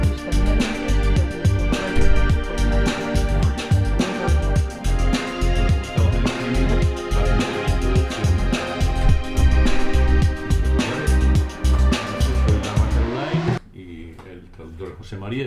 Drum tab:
HH |xxxxxxxxxxxxxxxx|xxxxxxxxxxxxxxxx|xxxxxxxxxxxxxxxx|xxxxxxxxxxxxxxxx|
SD |----o-------o---|----o----o--o---|----o-------o---|----o----o--o---|
T1 |----------------|----------------|----------------|----------------|
T2 |----------------|----------------|----------------|----------------|
BD |o-------o-o-----|o-----o-o-o---o-|o-------o-o-----|o-----o-o-o---o-|

HH |xxxxxxxxxxxxxxxx|xxxxxxxxxxxx----|
SD |----o-------o---|----o----o------|
T1 |----------------|--------------o-|
T2 |----------------|---------------o|
BD |o-------o-o-----|o-----o-o-o-----|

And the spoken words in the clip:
We spent many years together with one great master called Lama Ganchen Rinpoche. So we're very lucky, yeah. Bueno, como estamos en streaming, va a hacer una pequeña introducción para, para los que nos están viendo desde distintos lugares. Dice, soy Lama Caroline y el traductor José María.